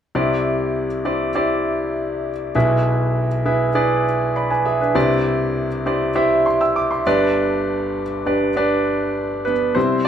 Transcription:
0.15 C2 C3 E4 G4 C5 D5
1.05 E4 G4 C5 D5
1.35 E4 G4 C5 D5
2.55 B1 B2 E4 G#4 B4 E5
3.45 E4 G#4 B4 E5
3.75 E4 G#4 B4 D5
4.36 D5 B5
4.50 B4 G#5
4.66 G#4 E5
4.81 D4 B4
4.95 C2 C3 E4 G4 C5 D5
5.86 E4 G4 C5 D5
6.15 E4 G4 C5 E5
6.46 E5 C6
6.61 G5 E6
6.76 D6
6.91 E5 C6
7.07 G1 G2 D4 G4 B4 D5
8.26 D4 G4 B4 D5
8.56 D4 G4 B4 D5
9.45 B3 B4
9.75 C3 G3 C4 E4 C5

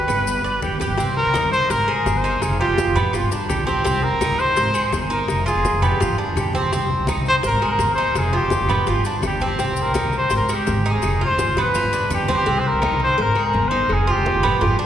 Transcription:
Already playing: B4
0.08 G1 B4, low bongo, high conga, claves, maracas
0.27 high conga, maracas
0.44 G1 D5, high conga, maracas
0.62 G4, low bongo, high conga, claves, maracas
0.71 G1
0.80 G4, low bongo, high conga, maracas
0.90 G1
0.98 C2 C4, high bongo, high conga, maracas
1.16 A#4, high bongo, high conga
1.25 C2
1.34 D#4, high bongo, high conga, claves, maracas
1.43 C2
1.52 C5, high bongo, high conga, maracas
1.70 G#1 A#4 C5, high bongo, high conga, maracas
1.79 G#2
1.88 G#4, high bongo, high conga, claves
1.94 A#4
2.06 G1, high bongo, low bongo, high conga, maracas
2.17 C5
2.24 D#4, maracas
2.42 F1 G#4, high bongo, high conga, claves, maracas
2.60 F4 G4, high conga
2.68 F1
2.78 high bongo, high conga, maracas
2.87 F1
2.96 B3, high bongo, high conga, low conga, claves, maracas
3.13 G1 F4, high bongo, high conga, maracas
3.23 G2
3.32 D4, high bongo, high conga, maracas
3.48 B1 G4, high bongo, low bongo, high conga, claves, maracas
3.66 C4 G4, high bongo, high conga, maracas
3.84 C2 C4, high bongo, high conga, maracas
4.03 A#4, high bongo, high conga
4.12 C2
4.21 D#4, high bongo, high conga, claves, maracas
4.30 D#2
4.39 C5, high bongo, high conga, maracas
4.56 G#1 C5, high bongo, high conga, maracas
4.66 G#2
4.74 G#4, high bongo, high conga, claves, maracas
4.92 G1, high bongo, low bongo, high conga, maracas
5.10 D#4 A#4, maracas
5.28 F1, high bongo, high conga, claves, maracas
5.46 F4 G#4, high conga, maracas
5.55 F1
5.65 high bongo, high conga, maracas
5.74 F1
5.82 B3 G4, high bongo, high conga, low conga, claves, maracas
6.00 G1 F4, high bongo, high conga, low conga, maracas
6.09 G2
6.18 D4, high bongo, high conga
6.36 B1 G4, high bongo, low bongo, high conga, claves, maracas
6.53 C4 G4, high bongo, high conga, maracas
6.72 C2 C4, high bongo, high conga, maracas
6.90 high bongo, high conga
6.99 C2
7.07 D#4, high bongo, high conga, claves, maracas
7.17 C2
7.25 C5, high bongo, high conga, maracas
7.43 G#1 A#4 C5, high bongo, high conga, maracas
7.53 G#2
7.61 G#4, high bongo, high conga, claves
7.71 A#4
7.79 G1, high bongo, low bongo, high conga, maracas
7.94 D#4 C5, maracas
8.15 F1 G#4, high bongo, high conga, claves, maracas
8.33 F4, high conga
8.37 G4
8.43 F1
8.50 high bongo, high conga, maracas
8.61 F1
8.69 B3, high bongo, high conga, low conga, claves, maracas
8.86 G1 F4, high bongo, high conga, maracas
8.97 G2
9.05 D4, high bongo, high conga, maracas
9.22 G1, high bongo, low bongo, high conga, claves, maracas
9.27 G4
9.40 C4, high bongo, high conga, maracas
9.46 G4
9.59 C2 C4, high bongo, high conga, maracas
9.76 high bongo, high conga, maracas
9.82 A#4
9.86 C2
9.94 D#4, high bongo, high conga, claves, maracas
10.04 C2
10.13 high bongo, high conga, maracas
10.17 C5
10.30 G#1 C5, high bongo, high conga, maracas
10.36 A#4
10.40 G#2
10.49 G#3, high bongo, high conga, claves, maracas
10.54 G4
10.67 G#1, high bongo, low bongo, high conga, maracas
10.85 D#4, maracas
10.91 G#4
11.02 F1, high bongo, high conga, claves, maracas
11.21 F4 C5, high conga
11.30 F1
11.39 high bongo, high conga, maracas
11.48 F1
11.57 B3, high bongo, high conga, low conga, claves, maracas
11.61 B4
11.75 G1 F4, high conga, maracas
11.84 G2
11.92 D4, low bongo, high conga, maracas
12.10 G1 G4, low bongo, high conga, claves, maracas
12.28 C4, low bongo, high conga, maracas
12.33 G4
12.46 C2 C4, cowbell, high conga
12.59 C5
12.65 A#4, high conga
12.73 C2
12.82 D#4, cowbell, high conga, claves
12.92 C2
13.00 C5, cowbell, high conga
13.18 G#1 A#4 C5, cowbell, high conga
13.27 G#2
13.35 G#4, high conga, claves
13.45 A#4
13.53 G1, cowbell, high conga
13.68 D#4 C5, cowbell
13.89 F1 G#4, cowbell, high conga, claves
14.07 F4 G4, high conga
14.16 F1
14.26 cowbell, high conga
14.35 F1
14.43 B3, cowbell, high conga, low conga, claves
14.61 G1 F4, cowbell, high conga, low conga
14.71 G2
14.79 D4

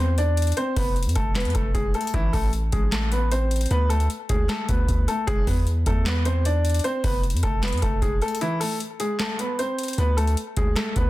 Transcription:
Already playing: E2 C5
0.00 C4
0.18 D4 D5, closed hi-hat
0.37 closed hi-hat
0.42 closed hi-hat
0.47 closed hi-hat
0.52 closed hi-hat
0.57 C4 C5, closed hi-hat
0.76 F1 B3 B4, kick, open hi-hat
0.96 closed hi-hat
1.03 F2, closed hi-hat
1.09 closed hi-hat
1.15 F1 A3 A4, kick, closed hi-hat
1.35 B3 B4, snare, clap, closed hi-hat
1.40 closed hi-hat
1.45 F2, closed hi-hat
1.50 closed hi-hat
1.55 F1 A3 A4, kick, closed hi-hat
1.74 F1 G#3 G#4, kick, closed hi-hat
1.94 A3 A4, closed hi-hat
2.01 closed hi-hat
2.07 closed hi-hat
2.14 A1 E3 E4, kick, closed hi-hat
2.33 A1 A3 A4, kick, open hi-hat
2.53 closed hi-hat
2.72 A1 G#3 G#4, kick, closed hi-hat
2.92 A3 A4, snare, clap, closed hi-hat
3.12 B3 B4, closed hi-hat
3.32 C4 C5, closed hi-hat
3.51 closed hi-hat
3.56 closed hi-hat
3.61 closed hi-hat
3.66 closed hi-hat
3.71 D2 B3 B4, closed hi-hat
3.89 A3 A4, closed hi-hat
4.00 closed hi-hat
4.10 closed hi-hat
4.29 D2 G#3 G#4, kick, closed hi-hat
4.49 A3 A4, snare, clap, closed hi-hat
4.69 D2 B3 B4, kick, closed hi-hat
4.88 D2, kick, closed hi-hat
5.08 A3 A4, closed hi-hat
5.27 E1 G#3 G#4, kick, closed hi-hat
5.47 E2 B3 B4, kick, open hi-hat
5.67 closed hi-hat
5.86 E2 A3 A4, kick, closed hi-hat
6.06 B3 B4, snare, clap, closed hi-hat
6.25 C4 C5, closed hi-hat
6.45 D4 D5, closed hi-hat
6.65 closed hi-hat
6.70 closed hi-hat
6.74 closed hi-hat
6.79 closed hi-hat
6.84 C4 C5, closed hi-hat
7.04 F1 B3 B4, kick, open hi-hat
7.24 closed hi-hat
7.30 F2, closed hi-hat
7.37 closed hi-hat
7.43 F1 A3 A4, kick, closed hi-hat
7.63 B3 B4, snare, clap, closed hi-hat
7.68 closed hi-hat
7.72 F2, closed hi-hat
7.77 closed hi-hat
7.82 F1 A3 A4, kick, closed hi-hat
8.02 F1 G#3 G#4, kick, closed hi-hat
8.22 A3 A4, closed hi-hat
8.28 closed hi-hat
8.35 closed hi-hat
8.41 E3 E4, closed hi-hat
8.60 A3 A4, open hi-hat
8.80 closed hi-hat
9.00 G#3 G#4, closed hi-hat
9.19 A3 A4, snare, clap, closed hi-hat
9.39 B3 B4, closed hi-hat
9.59 C4 C5, closed hi-hat
9.78 closed hi-hat
9.83 closed hi-hat
9.88 closed hi-hat
9.93 closed hi-hat
9.98 D2 B3 B4, closed hi-hat
10.17 A3 A4, closed hi-hat
10.27 closed hi-hat
10.37 closed hi-hat
10.57 D2 G#3 G#4, kick, closed hi-hat
10.76 A3 A4, snare, clap, closed hi-hat
10.96 D2 B3 B4, kick, closed hi-hat

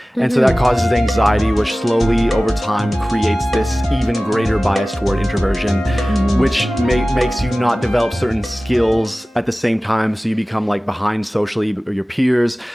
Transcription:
0.47 F1 F4 F5, kick, closed hi-hat, mid tom, shaker
0.65 C4, closed hi-hat, shaker
0.78 F2 F5, shaker
0.95 C2 F5, shaker
1.08 D#5, cross-stick, closed hi-hat, shaker
1.26 C4, closed hi-hat, mid tom, shaker
1.38 C#5 D#5, kick, shaker
1.57 C4, closed hi-hat, shaker
1.69 A#4 C5, closed hi-hat, shaker
1.87 C4, closed hi-hat, shaker
2.00 F1 G#4 F5, mid tom, shaker
2.18 F5, closed hi-hat, shaker
2.31 D#5, cross-stick, closed hi-hat, shaker
2.48 G#1 F5, closed hi-hat, shaker
2.62 C5, shaker
2.79 C4, closed hi-hat, mid tom, shaker
2.92 F4 G#5, kick, closed hi-hat, shaker
3.10 C4, closed hi-hat, shaker
3.23 F2 F5, shaker
3.40 C2 F5, kick, shaker
3.53 D#5, cross-stick, closed hi-hat, mid tom, shaker
3.71 C4, closed hi-hat, shaker
3.84 D#5 F5, kick, shaker
4.02 C4, closed hi-hat, shaker
4.15 C5 C#5, closed hi-hat, shaker
4.32 C4, closed hi-hat, mid tom, shaker
4.45 G#1 C5 F5, kick, shaker
4.63 F2 F5, closed hi-hat, shaker
4.76 D#5, cross-stick, closed hi-hat, shaker
4.93 F5, kick, closed hi-hat, shaker
5.06 G#1 C5, mid tom, shaker
5.24 C4, closed hi-hat, shaker
5.37 F1 G#3 C#4 D#4 F4 D#5, kick, closed hi-hat, shaker
5.55 C4, closed hi-hat, shaker
5.68 F2 F5, shaker
5.85 C2 F5, mid tom, shaker
5.98 C#5 D#5, cross-stick, closed hi-hat, shaker
6.16 C4, closed hi-hat, shaker
6.29 D#5, kick, shaker
6.46 C4, closed hi-hat, shaker
6.59 C5 F5, closed hi-hat, mid tom, shaker
6.77 C4, closed hi-hat, udu, shaker
6.84 A#5
6.90 F1 F5 G#5, shaker
7.08 F5, closed hi-hat, shaker
7.21 D#5, cross-stick, closed hi-hat, shaker
7.38 G#1 F5, closed hi-hat, mid tom, udu, shaker
7.51 C5, shaker
7.69 C4, closed hi-hat, shaker
7.82 C4 F4 G5, kick, closed hi-hat, shaker
8.00 C4, closed hi-hat, shaker
8.12 F2 F5, mid tom, shaker
8.30 C2 F5, kick, udu, shaker
8.43 D#5, cross-stick, closed hi-hat, shaker
8.61 C4, closed hi-hat, shaker
8.74 D#5, kick, udu, shaker
8.91 C4, closed hi-hat, mid tom, shaker
9.04 C5, closed hi-hat, shaker
9.22 C4, closed hi-hat, shaker
9.35 G#1 G#4, kick, shaker
9.52 F2 A#4, closed hi-hat, shaker
9.66 C4, cross-stick, closed hi-hat, mid tom, shaker
9.83 F4, kick, closed hi-hat, udu, shaker
9.96 G#1 D#5, shaker
10.14 F4, closed hi-hat, shaker

